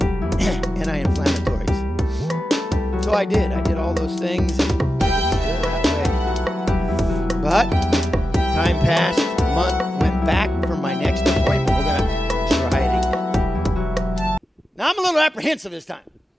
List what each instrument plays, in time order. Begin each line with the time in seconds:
Already playing: harp F#3 A3 B3 A4 B4
0.01 808-style bass E1, harp G3 G4, kick, closed hi-hat
0.22 808-style bass E2, harp E3 E4
0.32 808-style bass E1, kick, closed hi-hat
0.42 harp F#3 F#4
0.63 cross-stick, closed hi-hat
0.84 808-style bass F#1, closed hi-hat
1.05 808-style bass E2, harp G3 G4, kick
1.16 closed hi-hat
1.26 harp G3 G4, snare
1.36 closed hi-hat
1.47 808-style bass E1, kick, cross-stick
1.68 808-style bass C2, harp G3 G4, kick, closed hi-hat
1.88 808-style bass E2
1.99 808-style bass C2, harp A3 A4, kick, closed hi-hat
2.19 808-style bass E3
2.30 harp B3 B4, cross-stick, closed hi-hat
2.51 harp A3 A4, snare, closed hi-hat
2.72 808-style bass C2, harp G3 G4, kick, closed hi-hat
2.93 harp F#3 F#4
3.03 closed hi-hat
3.13 cross-stick
3.34 808-style bass C2, harp G3 G4, kick, closed hi-hat
3.55 harp E3 E4
3.65 808-style bass C2, kick, closed hi-hat
3.76 harp F#3 F#4
3.86 808-style bass E2
3.97 808-style bass C2, cross-stick, closed hi-hat
4.18 closed hi-hat
4.38 808-style bass C2, harp G3 G4, kick
4.49 closed hi-hat
4.59 808-style bass D2, harp G3 G4, snare
4.70 808-style bass C2, kick, closed hi-hat
4.80 808-style bass C3, kick, cross-stick
5.01 808-style bass E1, harmonium E3 B3 E4, harp G3 G4, violin section G5, kick, closed hi-hat, crash
5.22 808-style bass E2
5.32 808-style bass E1, harp A3 A4, kick, closed hi-hat
5.42 violin section E5
5.63 harp B3 B4, cross-stick, closed hi-hat
5.84 808-style bass E2, harp A3 A4, snare, closed hi-hat
6.05 808-style bass B1, harp G3 G4, violin section F#5, kick, closed hi-hat
6.26 harp F#3 F#4
6.36 closed hi-hat
6.47 cross-stick
6.67 808-style bass E1, harp G3 G4, kick, closed hi-hat
6.88 808-style bass E2, harp E3 E4
6.99 808-style bass E1, kick, closed hi-hat
7.09 harp F#3 F#4
7.30 cross-stick, closed hi-hat
7.51 808-style bass F#1, violin section A5, closed hi-hat
7.72 808-style bass E2, harp G3 G4, violin section G5, kick
7.82 closed hi-hat
7.92 harp G3 G4, snare
8.03 closed hi-hat
8.13 808-style bass E1, kick, cross-stick
8.34 808-style bass C2, harmonium C3 E4, harp G3 G4, violin section G5, kick, closed hi-hat
8.55 808-style bass E2
8.65 808-style bass C2, harp A3 A4, kick, closed hi-hat
8.76 violin section E5
8.86 808-style bass E3
8.97 harp B3 B4, cross-stick, closed hi-hat
9.18 harp A3 A4, snare, closed hi-hat
9.38 808-style bass C2, harp G3 G4, violin section F#5, kick, closed hi-hat
9.59 harp F#3 F#4
9.70 closed hi-hat
9.80 cross-stick
10.01 808-style bass C2, harp G3 G4, kick
10.22 harp E3 E4
10.32 808-style bass C2, kick
10.43 harp F#3 F#4
10.53 808-style bass E2
10.63 808-style bass C2, cross-stick
10.84 violin section G5
11.05 808-style bass C2, harp G3 G4, violin section E5, kick
11.26 808-style bass D2, harp G3 G4, snare
11.36 808-style bass C2, kick
11.47 808-style bass C3, kick, cross-stick
11.67 808-style bass E1, harmonium E3 E4, harp G3 G4, violin section G5, kick, closed hi-hat
11.88 808-style bass E2
11.99 808-style bass E1, harp A3 A4, kick, closed hi-hat
12.09 violin section E5
12.30 harp B3 B4, cross-stick, closed hi-hat
12.51 808-style bass E2, harp A3 A4, snare, closed hi-hat
12.72 808-style bass B1, harp G3 G4, violin section F#5, kick, closed hi-hat
12.93 harp F#3 F#4
13.03 closed hi-hat
13.13 cross-stick
13.34 808-style bass E1, harp G3 G4, kick, closed hi-hat
13.55 808-style bass E2, harp E3 E4
13.65 808-style bass E1, kick, closed hi-hat
13.76 harp F#3 F#4
13.97 cross-stick, closed hi-hat
14.17 808-style bass F#1, violin section A5, closed hi-hat